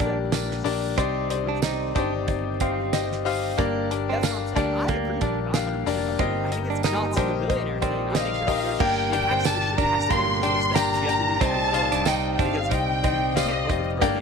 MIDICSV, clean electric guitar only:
0, 0, Header, 1, 2, 480
1, 0, Start_track
1, 0, Key_signature, -2, "minor"
1, 0, Tempo, 652174
1, 718, Time_signature, 4, 2, 24, 8
1, 10456, End_track
2, 0, Start_track
2, 0, Title_t, "Clean electric guitar"
2, 0, Program_c, 0, 27
2, 1, Note_on_c, 0, 62, 69
2, 128, Note_off_c, 0, 62, 0
2, 719, Note_on_c, 0, 60, 86
2, 947, Note_off_c, 0, 60, 0
2, 1094, Note_on_c, 0, 62, 67
2, 1193, Note_off_c, 0, 62, 0
2, 1200, Note_on_c, 0, 63, 75
2, 1427, Note_off_c, 0, 63, 0
2, 1440, Note_on_c, 0, 62, 77
2, 1567, Note_off_c, 0, 62, 0
2, 1922, Note_on_c, 0, 60, 73
2, 2272, Note_off_c, 0, 60, 0
2, 2640, Note_on_c, 0, 58, 105
2, 2867, Note_off_c, 0, 58, 0
2, 3014, Note_on_c, 0, 60, 67
2, 3114, Note_off_c, 0, 60, 0
2, 3359, Note_on_c, 0, 62, 70
2, 3587, Note_off_c, 0, 62, 0
2, 3598, Note_on_c, 0, 58, 83
2, 3826, Note_off_c, 0, 58, 0
2, 3837, Note_on_c, 0, 62, 76
2, 3965, Note_off_c, 0, 62, 0
2, 4558, Note_on_c, 0, 60, 93
2, 4786, Note_off_c, 0, 60, 0
2, 4932, Note_on_c, 0, 62, 67
2, 5032, Note_off_c, 0, 62, 0
2, 5035, Note_on_c, 0, 63, 68
2, 5265, Note_off_c, 0, 63, 0
2, 5274, Note_on_c, 0, 62, 70
2, 5404, Note_off_c, 0, 62, 0
2, 5756, Note_on_c, 0, 60, 68
2, 6109, Note_off_c, 0, 60, 0
2, 6478, Note_on_c, 0, 58, 99
2, 6706, Note_off_c, 0, 58, 0
2, 6853, Note_on_c, 0, 60, 70
2, 6953, Note_off_c, 0, 60, 0
2, 7199, Note_on_c, 0, 62, 76
2, 7427, Note_off_c, 0, 62, 0
2, 7437, Note_on_c, 0, 58, 87
2, 7666, Note_off_c, 0, 58, 0
2, 7677, Note_on_c, 0, 62, 75
2, 7805, Note_off_c, 0, 62, 0
2, 8397, Note_on_c, 0, 60, 103
2, 8626, Note_off_c, 0, 60, 0
2, 8772, Note_on_c, 0, 62, 76
2, 8872, Note_off_c, 0, 62, 0
2, 8878, Note_on_c, 0, 63, 75
2, 9106, Note_off_c, 0, 63, 0
2, 9120, Note_on_c, 0, 62, 81
2, 9247, Note_off_c, 0, 62, 0
2, 9597, Note_on_c, 0, 60, 70
2, 9950, Note_off_c, 0, 60, 0
2, 10316, Note_on_c, 0, 58, 114
2, 10456, Note_off_c, 0, 58, 0
2, 10456, End_track
0, 0, End_of_file